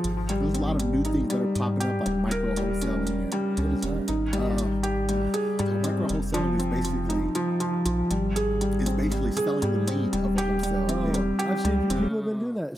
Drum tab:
HH |xxxxxxxx|xxxxxxxx|xxxxxxxx|xxxxxxxx|

HH |xxxxxxxx|xxxxxxxx|